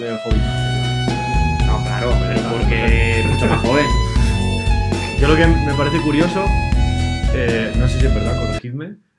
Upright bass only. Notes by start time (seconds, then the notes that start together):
0.31 B1
1.34 D#2
1.59 B1
2.11 B1
2.62 B1
2.88 F#1
3.91 A1
4.16 F#1
4.67 F#1
5.18 F#1
5.44 E1
6.47 E1
6.72 E1
7.23 E1
7.74 E1
8.00 E1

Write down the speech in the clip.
de Hobbit, ¿no? Que en las últimas. No, claro, Pues pero está, porque es mucho más joven. Yo lo que me parece curioso, eh, no sé si es verdad, corregidme,